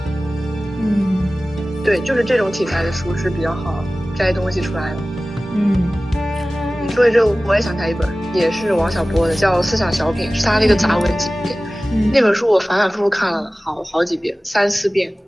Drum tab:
HH |----------------|----------------|x-x-x-x-x-x-x-x-|x-x-x-x-x-x-x-xx|
SD |----------------|--------o-------|----o------oo---|----o-------o---|
T1 |----------------|----------oo----|----------------|----------------|
T2 |----------------|------------o---|----------------|----------------|
FT |----------------|--------------oo|----------------|----------------|
BD |----------------|----------------|o---------o-----|o-------o-o-----|